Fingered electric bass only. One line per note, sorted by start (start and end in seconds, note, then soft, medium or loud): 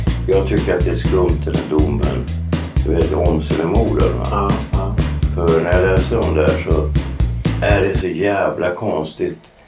0.07 0.26 A#1 loud
0.32 0.69 C2 medium
0.80 0.99 A#1 medium
1.04 1.23 D2 loud
1.29 1.57 D2 medium
1.79 1.88 F2 medium
1.90 2.00 A#1 medium
2.03 2.22 C2 loud
2.27 2.65 E2 medium
2.76 2.95 C2 loud
3.01 3.25 E2 medium
3.25 3.54 D2 medium
3.75 3.85 C2 medium
3.87 3.97 A1 medium
4.00 4.24 A#1 loud
4.24 4.61 C2 medium
4.74 4.93 A#1 medium
4.98 5.17 D2 medium
5.23 5.51 D2 medium
5.72 5.82 F2 medium
5.85 5.94 A#1 medium
5.97 6.16 C2 loud
6.22 6.59 E2 medium
6.71 6.95 D2 medium
6.95 7.14 C2 loud
7.20 7.39 A#1 medium
7.45 7.64 A1 medium
7.70 7.79 G1 medium
7.95 8.01 F2 medium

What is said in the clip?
Jag tycker att det är skumt den här domen. Du vet Åmselemorden va? Ja, ja. För när jag läste om det här så är det så jävla konstigt.